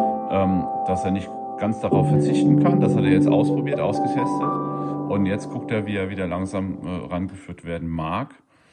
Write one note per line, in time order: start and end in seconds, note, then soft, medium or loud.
0.00 1.95 A2 soft
0.00 1.88 A3 soft
0.00 1.88 C4 soft
0.00 1.88 E4 soft
0.00 1.90 G4 medium
0.00 1.95 A4 medium
1.91 6.49 G1 soft
1.91 3.26 G4 soft
2.10 6.49 D2 soft
2.26 6.49 G2 soft
2.45 6.49 D3 soft
2.64 6.49 G3 soft
2.84 6.48 B3 soft
3.05 6.49 D4 soft
3.27 6.49 G4 soft
3.49 6.49 B4 soft
3.72 6.50 D5 soft
3.95 6.49 G5 soft
4.18 6.49 B5 soft
4.42 6.49 D6 soft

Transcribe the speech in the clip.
ähm, dass er nicht ganz darauf verzichten kann. Das hat er jetzt ausprobiert, ausgetestet und jetzt guckt er, wie er wieder langsam äh, rangeführt werden mag.